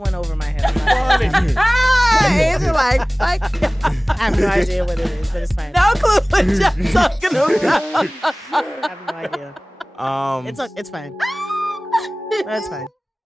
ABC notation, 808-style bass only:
X:1
M:4/4
L:1/16
Q:"Swing 16ths" 1/4=168
K:F#m
V:1 name="808-style bass" clef=bass
F,,,8 F,,,6 G,,, G,,, | F,,,8- F,,,2 E,,,4 z2 | F,,,8 F,,,6 E,,,2 | F,,,8- F,,,2 E,,,4 z2 |
F,,,8 F,,,6 E,,,2 | z16 | z16 | z16 |
z16 |]